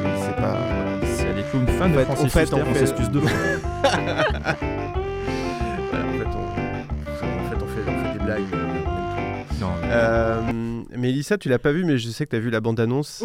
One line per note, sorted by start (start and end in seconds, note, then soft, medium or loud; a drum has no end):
0.00 0.25 G2 medium
0.00 0.22 D4 medium
0.04 0.28 D4 medium
0.04 0.28 G4 medium
0.04 0.28 B4 medium
0.04 bombo rim medium
0.04 high conga medium
0.04 short guiro medium
0.21 0.36 B3 medium
0.21 bombo rim medium
0.21 short guiro medium
0.36 0.64 B2 loud
0.36 0.44 B3 medium
0.36 bombo rim medium
0.36 high conga soft
0.36 low conga medium
0.36 long guiro medium
0.53 0.84 E4 loud
0.70 0.97 G2 medium
0.70 0.93 D4 medium
0.70 0.93 G4 medium
0.70 0.94 B4 medium
0.70 bombo low medium
0.70 bombo rim medium
0.70 high conga medium
0.70 short guiro medium
0.85 1.79 D4 medium
0.85 bombo rim medium
0.85 short guiro medium
1.02 1.15 G1 loud
1.02 1.13 F4 loud
1.02 1.13 G4 medium
1.02 1.13 B4 medium
1.02 bombo low loud
1.02 high conga loud
1.02 long guiro medium
1.18 1.32 G1 medium
1.18 1.30 F4 medium
1.18 1.30 G4 medium
1.18 1.30 B4 medium
1.18 bombo low loud
1.18 high conga loud
1.18 long guiro medium
1.67 1.80 G1 loud
1.67 1.78 F4 loud
1.67 1.78 G4 medium
1.67 1.78 B4 medium
1.67 bombo low medium
1.67 high conga loud
1.67 long guiro loud
1.83 1.97 G1 medium
1.83 2.02 D4 medium
1.83 1.95 F4 medium
1.83 1.95 G4 loud
1.83 1.95 B4 medium
1.83 bombo low medium
1.83 high conga medium
1.83 long guiro loud
2.01 2.16 E4 medium
2.17 2.24 F4 medium
2.33 2.86 C2 medium
2.33 2.85 G4 medium
2.33 bombo low medium
2.33 bombo rim medium
2.33 high conga soft
2.33 long guiro medium
2.65 2.88 E4 medium
2.65 2.89 G4 medium
2.65 2.89 C5 medium
2.65 bombo rim medium
2.65 high conga medium
2.65 short guiro medium
2.82 2.99 E4 medium
2.82 bombo rim medium
2.82 short guiro medium
2.98 3.12 G2 medium
2.98 3.07 E4 medium
2.98 bombo low medium
2.98 bombo rim medium
2.98 high conga soft
2.98 long guiro medium
3.16 3.22 G2 medium
3.16 3.34 G4 medium
3.30 3.57 E2 medium
3.30 3.54 E4 medium
3.30 3.54 G4 medium
3.30 3.43 A4 medium
3.30 3.54 C5 medium
3.30 bombo rim medium
3.30 high conga medium
3.30 short guiro medium
3.44 3.48 G4 medium
3.44 bombo rim medium
3.48 short guiro medium
3.53 3.58 G4 medium
3.63 4.16 G1 medium
3.63 4.10 F4 medium
3.63 bombo low medium
3.63 bombo rim medium
3.63 high conga soft
3.63 long guiro medium
3.96 4.19 D4 medium
3.96 4.20 G4 soft
3.96 4.20 B4 medium
3.96 bombo rim medium
3.96 high conga medium
3.96 short guiro medium
4.13 bombo rim medium
4.13 short guiro medium
4.28 4.42 D2 medium
4.28 bombo low medium
4.28 bombo rim medium
4.28 high conga soft
4.28 long guiro medium
4.45 4.52 D2 medium
4.45 4.61 D4 medium
4.61 4.88 G1 medium
4.61 4.84 D4 medium
4.61 4.77 E4 medium
4.61 4.85 G4 medium
4.61 4.85 A4 medium
4.61 bombo low medium
4.61 bombo rim medium
4.61 high conga medium
4.61 short guiro medium
4.77 4.93 F4 medium
4.77 bombo rim medium
4.77 short guiro medium
4.94 5.47 F1 medium
4.94 5.40 G4 medium
4.94 bombo low medium
4.94 bombo rim medium
4.94 high conga soft
4.94 long guiro medium
5.27 5.50 C4 medium
5.27 5.50 F4 medium
5.27 5.51 A4 medium
5.27 bombo rim medium
5.27 high conga medium
5.27 short guiro medium
5.43 5.59 F4 medium
5.43 bombo rim medium
5.43 short guiro medium
5.60 5.73 C2 medium
5.60 5.75 F4 medium
5.60 bombo low medium
5.60 bombo rim medium
5.60 high conga soft
5.60 long guiro medium
5.76 5.83 C2 medium
5.76 5.92 G4 medium
5.92 6.19 A1 medium
5.92 6.15 C4 medium
5.92 6.16 F4 medium
5.92 6.03 A4 medium
5.92 6.16 A4 medium
5.92 bombo rim medium
5.92 high conga medium
5.92 short guiro medium
6.03 6.13 G4 medium
6.08 bombo rim medium
6.08 short guiro medium
6.13 6.24 G4 loud
6.25 6.77 G1 medium
6.25 6.71 F4 medium
6.25 bombo low medium
6.25 bombo rim medium
6.25 high conga soft
6.25 long guiro medium
6.57 6.80 B3 medium
6.57 6.80 D4 medium
6.57 6.81 G4 medium
6.57 bombo rim medium
6.57 high conga medium
6.57 short guiro medium
6.73 bombo rim medium
6.73 short guiro medium
6.89 7.03 D2 medium
6.89 bombo low medium
6.89 bombo rim medium
6.89 high conga soft
6.89 long guiro medium
7.06 7.13 D2 medium
7.06 7.40 D4 medium
7.22 7.49 B1 medium
7.22 7.46 B3 medium
7.22 7.46 D4 medium
7.22 7.46 F4 medium
7.22 bombo rim medium
7.22 high conga medium
7.22 short guiro medium
7.39 7.53 F4 medium
7.39 bombo rim medium
7.39 short guiro medium
7.54 8.07 C2 medium
7.54 7.89 G4 medium
7.54 bombo low medium
7.54 bombo rim medium
7.54 high conga soft
7.54 long guiro medium
7.87 8.10 C4 medium
7.87 8.11 E4 medium
7.87 8.03 F4 medium
7.87 8.11 G4 medium
7.87 bombo rim medium
7.87 high conga medium
7.87 short guiro medium
8.03 8.11 E4 medium
8.03 bombo rim medium
8.03 short guiro medium
8.19 8.33 G2 medium
8.19 8.27 E4 medium
8.19 bombo low medium
8.19 bombo rim medium
8.19 high conga soft
8.19 long guiro medium
8.36 8.44 G2 medium
8.36 8.43 G4 medium
8.52 8.79 E2 medium
8.52 8.76 C4 medium
8.52 8.76 E4 medium
8.52 8.76 G4 medium
8.52 8.65 A4 medium
8.52 bombo rim medium
8.52 high conga medium
8.52 short guiro medium
8.64 8.74 G4 medium
8.69 bombo rim medium
8.69 short guiro medium
8.74 8.85 G4 medium
8.85 9.38 G1 medium
8.85 9.31 F4 medium
8.85 bombo low medium
8.85 bombo rim medium
8.85 high conga soft
8.85 long guiro medium
9.17 9.40 B3 medium
9.17 9.41 D4 medium
9.17 9.41 G4 medium
9.17 bombo rim medium
9.17 high conga medium
9.17 short guiro medium
9.33 bombo rim medium
9.33 short guiro medium
9.50 9.63 D2 medium
9.50 bombo low medium
9.50 bombo rim medium
9.50 high conga soft
9.50 long guiro medium
9.67 9.74 D2 medium
9.67 10.01 D4 medium
9.82 10.09 B1 medium
9.82 10.06 B3 medium
9.82 10.06 D4 medium
9.82 10.06 G4 medium
9.82 bombo low medium
9.82 bombo rim medium
9.82 high conga medium
9.82 short guiro medium
9.98 10.51 F4 medium
9.98 bombo rim medium
9.98 short guiro medium
10.16 10.51 F1 medium
10.16 bombo low medium
10.16 bombo rim medium
10.16 high conga soft
10.16 long guiro medium
10.48 10.51 C4 medium
10.48 high conga medium
10.48 short guiro medium